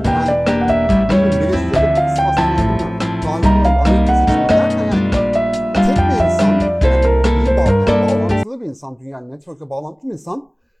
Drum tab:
HH |xxxxxxxx|xxxxxxxx|xxxxxxxx|xxxxxxxx|
SD |--r--r--|r--r--r-|--r--r--|r--r--r-|
BD |o--oo--o|o--oo--o|o--oo--o|o--oo--o|

HH |xxxxxxxx|
SD |--r--r--|
BD |o--oo--o|